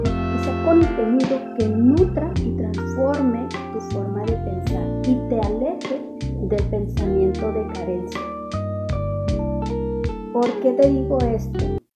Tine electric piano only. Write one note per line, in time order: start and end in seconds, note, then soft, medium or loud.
0.03 2.31 A3 medium
0.03 2.31 C4 medium
0.03 2.32 E5 medium
0.08 2.33 F4 medium
0.08 2.34 G4 medium
2.34 4.61 F3 medium
2.34 4.62 C4 medium
2.34 4.63 D4 medium
2.39 4.64 F4 medium
2.39 4.65 G4 medium
4.65 6.92 A#3 medium
4.65 6.93 C4 soft
4.65 4.74 C#4 soft
4.69 6.95 F4 soft
4.69 6.96 A4 medium
4.74 6.97 D4 medium
6.95 9.23 G3 medium
6.95 9.24 A#3 soft
6.95 9.24 D#4 medium
7.00 9.25 F4 medium
7.00 7.06 A4 soft
7.08 9.29 A#4 medium
9.26 11.54 G3 medium
9.26 11.55 A#3 soft
9.26 11.56 D4 medium
9.31 11.56 E4 medium
9.31 9.37 G#4 medium
9.39 11.60 A5 medium
11.57 11.78 G3 medium
11.57 11.78 C4 soft
11.57 11.78 D4 soft
11.62 11.78 F4 medium
11.62 11.67 G#4 soft
11.69 11.78 A4 medium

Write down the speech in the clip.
Que sea contenido que nutra y transforme tu forma de pensar y te aleje del pensamiento de carencia. ¿Por qué te digo esto?